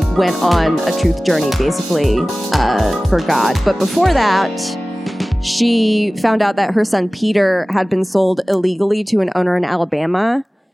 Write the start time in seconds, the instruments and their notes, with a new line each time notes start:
Already playing: clean electric guitar D#4 F#4 C#5
0.01 tine electric piano F#3 A#3 C#4 D#4 A#4, kick, closed hi-hat
0.16 high woodblock
0.27 clean electric guitar D#4 F#4 C#5, open hi-hat
0.41 closed hi-hat
0.52 kick, clap, closed hi-hat
0.66 clean electric guitar D#4 F#4 C#5, high woodblock
0.77 tine electric piano F#3 A#3 C#4 D#4 C#5, open hi-hat
0.92 closed hi-hat
1.03 kick, closed hi-hat
1.29 open hi-hat
1.41 clean electric guitar D#4 F#4 C#5, closed hi-hat
1.53 kick, clap, closed hi-hat
1.67 clean electric guitar D#4 F#4 C#5
1.78 open hi-hat
1.92 muted clean electric guitar stroke, closed hi-hat
2.03 tine electric piano F#3 G#3 B3 D#4 B4, kick, closed hi-hat
2.17 high woodblock
2.29 clean electric guitar F#4 G#4 B4, open hi-hat
2.43 closed hi-hat
2.54 kick, clap, closed hi-hat
2.68 clean electric guitar F#4 G#4 B4, high woodblock
2.78 tine electric piano F#3 G#3 B3 D#4 G#4, kick, open hi-hat
2.92 closed hi-hat, high woodblock
3.05 kick, closed hi-hat
3.19 clap
3.30 open hi-hat
3.43 clean electric guitar F#4 G#4 B4, closed hi-hat
3.55 kick, clap, closed hi-hat
3.68 clean electric guitar F#4 G#4 B4
3.80 open hi-hat
3.94 muted clean electric guitar stroke, closed hi-hat
4.04 tine electric piano F#3 A#3 C#4 D#4 A#4, clean electric guitar D#4 F#4, kick, crash
4.08 clean electric guitar A#4
5.06 snare
5.20 snare
5.32 kick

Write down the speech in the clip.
went on a truth journey, basically, uh, for God. But before that, she found out that her son Peter had been sold illegally to an owner in Alabama.